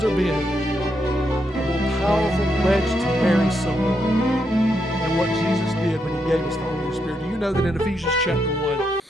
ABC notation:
X:1
M:6/8
L:1/8
Q:3/8=81
K:Clyd
V:1 name="Violin section"
d3 c3 | [K:Em] e6- | e3 B3 | e6 |
B4- B z | z2 g z2 g |]
V:2 name="Violin section"
B A G G B A | [K:Em] G3 F3 | F3 B3 | A6 |
B4- B z | z2 B z2 B |]
V:3 name="Viola section"
G3 F3 | [K:Em] E3 E3 | ^D3 D3 | E6 |
F4- F z | G A B A2 G |]
V:4 name="Cello section" clef=bass
D4- D z | [K:Em] C G, E, F, ^G, ^A, | B, G, F, G, A, C | A, F, E, F,2 E, |
^D,4- D, z | E,,3 B,,3 |]
V:5 name="Double bass section" clef=bass
B,,,3 C,,3 | [K:Em] C,,3 ^C,,3 | B,,,6 | C,,3 A,,,3 |
B,,,4- B,,, z | E,,,3 B,,,3 |]